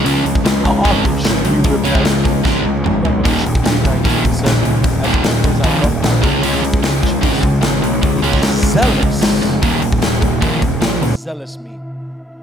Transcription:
<<
  \new Staff \with { instrumentName = "Overdriven electric guitar" } { \clef bass \time 4/4 \key des \mixolydian \tempo 4 = 150 <des aes des'>8 <des aes>8 <des aes>8 <des aes>8 <des aes des'>8 <des aes>8 <des aes>8 <des aes>8 | <des aes>8 <des aes des'>8 <des aes>8 <des aes>8 <des aes des'>8 <des aes>8 <des aes>8 <des aes>8 | <ees, bes, ees>8 <ees, bes,>8 <ees, bes,>8 <ees, bes,>8 <ees, bes, ees>8 <ees, bes,>8 <ees, bes,>8 <ees, bes,>8 | <ees, bes,>8 <ees, bes, ees>8 <ees, bes,>8 <ees, bes,>8 <ees, bes, ees>8 <ees, bes,>8 <ees, bes,>8 <des aes des'>8 |
<des aes des'>8 <des aes>8 <des aes>8 <des aes>8 <des aes des'>8 <des aes>8 <des aes>8 <des aes>8 | <des aes>8 <des aes des'>8 <des aes>8 <des aes>8 <des aes des'>8 <des aes>8 <des aes>8 <des aes>8 | <ees, bes, ees>8 <ees, bes,>8 <ees, bes,>8 <ees, bes,>8 <ees, bes, ees>8 <ees, bes,>8 <ees, bes,>8 <ees, bes,>8 | }
  \new Staff \with { instrumentName = "Picked electric bass" } { \clef bass \time 4/4 \key des \mixolydian des,8 des,8 des,4 aes,,8 des,8 aes,,8 ces,8 | des,8 des,8 des,4 aes,,8 des,8 aes,,8 ces,8 | ees,,8 ees,,8 ees,,4 bes,,8 ees,,8 bes,,8 des,8 | ees,,8 ees,,8 ees,,4 bes,,8 ees,,8 bes,,8 des,8 |
des,8 des,8 des,4 aes,,8 des,8 aes,,8 ces,8 | des,8 des,8 des,4 aes,,8 des,8 aes,,8 f,,8 | ees,,8 ees,,8 ees,,4 bes,,8 ees,,8 bes,,8 des,8 | }
  \new DrumStaff \with { instrumentName = "Drums" } \drummode { \time 4/4 hho8 hho16 bd16 <hho sn>8 <hho bd>8 <hho bd>8 <hho bd>8 <hho sn>8 hho8 | <hho bd>8 hho16 bd16 <hho sn>8 <hho bd>8 <bd sn>4 toml8 tomfh8 | <hho bd>8 hho16 bd16 <hho sn>8 <hho bd>8 <hho bd>8 <hho bd>8 <hho sn>8 hho8 | <hho bd>8 hho16 bd16 <hho sn>8 <hho bd>8 <hho bd>8 <hho bd>8 <hho sn>8 <hho bd>8 |
hho8 hho16 bd16 <hho sn>8 <hho bd>8 <hho bd>8 <hho bd>8 <hho sn>8 hho8 | <hho bd>8 hho16 bd16 <hho sn>8 <hho bd>8 <hho bd>8 <hho bd>8 <hho sn>8 hho8 | <hho bd>8 hho16 bd16 <hho sn>8 <hho bd>8 <hho bd>8 <hho bd>8 <hho sn>8 hho8 | }
>>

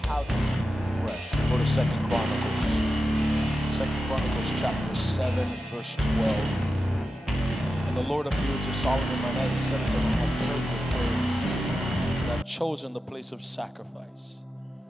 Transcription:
<<
  \new Staff \with { instrumentName = "Distorted electric guitar" } { \clef bass \time 4/4 \key d \lydian \tempo 4 = 58 r16 <b,, fis,>16 <b,, fis,>8 r16 <d, a, d>8 <b,, fis,>16 <b,, fis, b,>8 <d, a, d>4. | <b,, fis, b,>8 <b,, fis,>16 <b,, fis,>8 r8 <d, a, d>8 <b,, fis,>8 r16 <eis, c>16 <b,, fis,>8 r16 | <g, d g>8 <b,, fis, b,>8 <c, g, c>8 <d, a,>16 <e, b, e>8. <b,, fis, b,>8 <c, g,>16 <b,, fis,>16 <eis, c>16 <g, d>16 | }
  \new Staff \with { instrumentName = "Distorted electric guitar" } { \clef bass \time 4/4 \key d \lydian r16 <b,, fis,>16 <b,, fis,>8 r16 <d, a, d>8 <b,, fis,>16 <b,, fis, b,>8 <d, a, d>4. | <b,, fis, b,>8 <b,, fis,>16 <b,, fis,>8 r8 <d, a, d>8 <b,, fis,>8 r16 <eis, c>16 <b,, fis,>8 r16 | <g, d g>8 <b,, fis, b,>8 <c, g, c>8 <d, a,>16 <e, b, e>8. <b,, fis, b,>8 <c, g,>16 <b,, fis,>16 <eis, c>16 <g, d>16 | }
  \new Staff \with { instrumentName = "Distorted electric guitar" } { \clef bass \time 4/4 \key d \lydian r16 <b,, fis,>16 <b,, fis,>8 r16 <d, a, d>8 <b,, fis,>16 <b,, fis, b,>8 <d, a, d>4. | <b,, fis, b,>8 <b,, fis,>16 <b,, fis,>8 r8 <d, a, d>8 <b,, fis,>8 r16 <eis, c>16 <b,, fis,>8 r16 | <g, d g>8 <b,, fis, b,>8 <c, g, c>8 <d, a,>16 <e, b, e>8. <b,, fis, b,>8 <c, g,>16 <b,, fis,>16 <eis, c>16 <g, d>16 | }
  \new Staff \with { instrumentName = "Fingered electric bass" } { \clef bass \time 4/4 \key d \lydian r16 b,,,16 b,,,8 r16 d,,8 b,,,16 b,,,8 d,,4. | b,,,8 b,,,16 b,,,8 r8 d,,8 b,,,8 r16 eis,,16 b,,,8 r16 | g,,8 b,,,8 c,,8 d,,16 e,,8. b,,,8 c,,16 b,,,16 eis,,16 g,,16 | }
  \new DrumStaff \with { instrumentName = "Drums" } \drummode { \time 4/4 <cymc bd>16 bd8. cymc16 bd8. <cymc sn>8 bd8 cymc4 | <cymc bd>4 cymc8. bd16 <cymc sn>4 <cymc bd>4 | <cymc bd>8 bd8 cymc8 bd16 bd16 <cymc sn>8 bd8 sn16 tommh16 toml16 tomfh16 | }
>>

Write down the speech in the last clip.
How do you refresh? Go to Second Chronicles. Second Chronicles chapter 7, verse 12. And the Lord appeared to Solomon by night and said unto him, I have heard your prayers, and I've chosen the place of sacrifice.